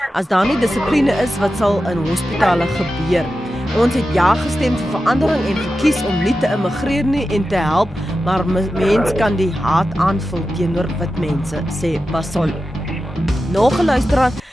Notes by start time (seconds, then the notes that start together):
0.43 G1 G2 D3 G3 D5 F5
0.58 F4 D5
0.71 G1 G4 C5
0.85 G1 G4
1.12 G2 D3 G3
1.27 G1
1.54 D2
1.66 F2
1.94 G1
2.05 C2 C3 G3 C4
2.34 C2 A#4
2.47 C2
2.60 C5
2.74 C3 G3 C4 F5
2.88 C2 G5
3.15 G1
3.28 A#2
3.54 C2
3.67 D#2 D#3 A#3 D#4
3.95 D#2
4.08 D#2
4.34 D#3 A#3 D#4
4.47 D#2
4.74 A#1
4.86 C#3
5.14 D#2
5.27 D2 D3 A3 D4
5.54 D2 C5
5.67 D2
5.84 C5
5.95 D3 A3 D4 F#5
6.07 D2 F#5
6.34 A1
6.46 C3
6.74 D2
6.88 G1 G2 D3
7.15 G1 G2 D3
7.28 G1 G2 E3
7.54 G1 G2 E3
7.67 G1 G2 D3
7.95 G1 G2 D3
8.07 G1 G2 E3
8.35 G1 G2 E3
8.48 G1 G2 D3
8.75 G1 G2 D3
8.87 G1 G2 E3
9.15 G1 G2 E3
9.26 G1 G2 D3
9.53 G1 G2 D3
9.67 G1 G2 E3
9.94 G1 G2 E3
10.07 G1 G2 D3
10.33 G1 G2
10.37 D3
10.47 G1 G2 E3
10.73 G1 G2 E3
10.86 G1 G2 D3
11.13 G1 G2 D3
11.27 G1 G2 E3
11.53 G1 G2 E3
11.65 G1 G2 D3
11.94 G1 G2 D3
12.07 G1 G2 E3
12.33 G1 G2 E3
12.46 G1 G2 D3
12.74 G1 G2 D3
12.87 G1 G2 E3
13.14 D2 G2 E3
13.28 C2 C3 G3, kick, open hi-hat
13.56 C2 C3 G3, open hi-hat
13.69 C2 C3 A3, snare, open hi-hat
13.86 snare
13.96 C2 C3 A3, kick, open hi-hat
14.09 C2 C3 G3, kick, open hi-hat
14.36 C2 C3